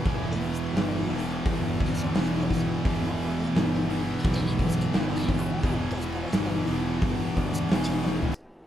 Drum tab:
HH |o-o-o-o-o-o-o-o-|o-o-o-o-o-o-o-o-|o-o-o-o-o-o-o---|
SD |----o-------o---|----o-------o---|----o-------o-o-|
FT |----------------|----------------|---------------o|
BD |o-------o-o---o-|o-------o-o---o-|o-------o-o-----|